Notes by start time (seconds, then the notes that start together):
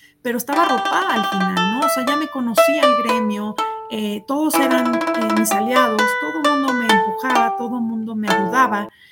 Already playing: D3
0.53 G3 G4
0.63 G4
0.69 G4
0.78 G4
0.85 G4
0.93 G4
1.01 G4
1.09 G4
1.16 G4
1.23 G4
1.32 G4
1.40 G4
1.57 A4
1.82 E5
2.07 D5
2.58 E5
2.83 D5
3.09 B4
3.58 A4
4.54 E3 E4
4.63 E4
4.71 E4
4.78 E4
4.85 E4
4.93 E4
5.01 E4
5.07 E4
5.14 E4
5.21 E4
5.30 E4
5.36 E4
5.51 G4
5.76 D5
5.99 B4
6.44 D5
6.68 B4
6.89 A4
7.30 A4
7.35 G4
8.28 A2 A4